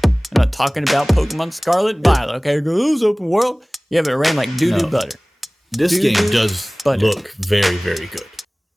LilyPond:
\new DrumStaff \with { instrumentName = "Drums" } \drummode { \time 4/4 \tempo 4 = 142 <hh bd>8 hh16 bd16 r8 hh8 <hc hh>16 hh16 <hh bd>8 hh8. hh16 | hh8. <hh bd>16 hh4 r4 r4 | hh8. hh16 r8 hh8 <hc hh>8. hh16 r16 hh8 hh16 | hh8. hh16 r8 hh8 hh8 hc16 hh16 r16 hh16 hho8 |
hh8. hh16 r8 hh8 <hc hh>8. hh16 r16 hh8 hh16 | }